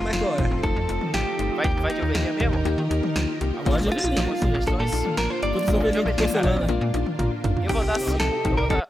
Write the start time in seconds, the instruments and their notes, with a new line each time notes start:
Already playing: string machine F3 C4 D#4 A4, clean electric guitar F4
0.00 fm bass F1, synth pluck F4
0.13 fm bass F1, fm electric piano A3 D#4 F4, synth pluck F4, snare, closed hi-hat
0.26 synth pluck D#4
0.38 fm bass F1, fm electric piano A3 D#4 F4, kick, closed hi-hat, mid tom
0.51 fm bass F1, synth pluck C4
0.63 fm bass F1, fm electric piano A3 D#4 F4, synth pluck D#4, clean electric guitar A4, kick, closed hi-hat
0.76 fm bass F2, synth pluck F4
0.88 fm bass F1, fm electric piano A3 D#4 F4, synth pluck D#4, closed hi-hat
1.01 mid tom
1.14 fm bass A1, fm electric piano A3 D#4 F4, synth pluck F4, clean electric guitar G4, snare, closed hi-hat
1.27 synth pluck F4
1.39 fm bass G1, fm electric piano A3 D#4 F4, synth pluck D#4, closed hi-hat
1.52 synth pluck F4
1.64 fm bass D#2, string machine D#3 G4 A#4, fm electric piano A#3 D#4 G4, synth pluck D#4, clean electric guitar G4, kick, closed hi-hat
1.77 fm bass D#2
1.90 fm electric piano A#3 D#4 G4, clean electric guitar D#4, synth pluck G4, closed hi-hat
2.02 fm bass D#2, synth pluck F4
2.15 fm bass D#2, fm electric piano A#3 D#4 G4, synth pluck F4, snare, closed hi-hat
2.27 synth pluck D#4
2.40 fm bass D#2, fm electric piano A#3 D#4 G4, kick, closed hi-hat, mid tom
2.53 fm bass D#2, synth pluck D4
2.65 fm bass D#2, fm electric piano A#3 D#4 G4, synth pluck D#4, closed hi-hat
2.78 fm bass D#3, synth pluck F4
2.90 fm bass D#2, fm electric piano A#3 D#4 G4, synth pluck D#4, closed hi-hat
3.03 mid tom
3.16 fm bass D2, fm electric piano A#3 D#4 G4, synth pluck F4, snare, closed hi-hat
3.28 synth pluck F4
3.41 fm bass C2, fm electric piano A#3 D#4 G4, synth pluck D#4, closed hi-hat
3.54 synth pluck F4
3.66 fm bass A#1, string machine A#3 D4 F4, fm electric piano A#3 D4 F4, synth pluck D4, kick, closed hi-hat
3.79 fm bass A#1
3.91 fm electric piano A#3 D4 F4, clean electric guitar F4, synth pluck G4, closed hi-hat
4.04 fm bass A#1, synth pluck F4
4.17 fm bass A#1, fm electric piano A#3 D4 F4, synth pluck F4, snare, closed hi-hat
4.29 synth pluck D#4
4.42 fm bass A#1, fm electric piano A#3 D4 F4, kick, closed hi-hat, mid tom
4.54 fm bass A#1, synth pluck C4
4.67 fm bass A#1, fm electric piano A#3 D4 F4, synth pluck D4, clean electric guitar A4, kick, closed hi-hat
4.79 fm bass A#2, synth pluck F4, clean electric guitar A4
4.92 fm bass A#1, fm electric piano A#3 D4 F4, synth pluck D#4, closed hi-hat
5.05 mid tom
5.17 fm bass A1, fm electric piano A#3 D4 F4, synth pluck F4, clean electric guitar A#4, snare, closed hi-hat
5.30 synth pluck F4, clean electric guitar C5
5.42 fm bass G1, fm electric piano A#3 D4 G4, synth pluck D#4, clean electric guitar D5, closed hi-hat
5.55 synth pluck F4
5.68 fm bass A#1, fm electric piano A#3 D4 F4, synth pluck D4, kick, closed hi-hat
5.80 fm bass A#1
5.93 fm electric piano A#3 D4 F4, synth pluck G4, closed hi-hat
6.05 fm bass A#1, synth pluck F4
6.18 fm bass A#1, fm electric piano A#3 D4 F4, synth pluck F4, snare, closed hi-hat
6.31 synth pluck D#4, mid tom
6.43 fm bass A#1, fm electric piano A#3 D4 F4, kick, closed hi-hat, mid tom
6.56 fm bass A#1, synth pluck C4
6.68 fm bass A#1, fm electric piano A#3 D4 F4, synth pluck D4, closed hi-hat, high tom
6.81 fm bass A#2, synth pluck F4, high tom
6.94 fm bass A#1, fm electric piano A#3 D4 F4, synth pluck D#4, closed hi-hat
7.06 mid tom
7.19 fm bass A1, fm electric piano A#3 D4 F4 A#5, synth pluck F4, closed hi-hat, mid tom
7.31 synth pluck F4
7.44 fm bass G1, fm electric piano A#3 D4 F4 F5, synth pluck D#4, closed hi-hat, floor tom
7.57 synth pluck F4, floor tom
7.69 fm bass C2, string machine C3 C4 D#4 G4, fm electric piano C4 D#4 G4, synth pluck D#4, clean electric guitar G4, kick, closed hi-hat, crash
7.82 fm bass C2
7.95 fm electric piano C4 D#4 G4, synth pluck G4, closed hi-hat
8.07 fm bass C2, synth pluck D#4
8.20 fm bass C2, fm electric piano C4 D#4 G4, synth pluck G4, clean electric guitar A4, snare, closed hi-hat
8.33 synth pluck G4
8.45 fm bass C2, fm electric piano C4 D#4 G4, synth pluck D#4, kick, closed hi-hat, mid tom
8.57 fm bass C2, clean electric guitar A#4
8.70 fm bass C2, fm electric piano C4 D#4 G4, synth pluck D#4, clean electric guitar A4, kick, closed hi-hat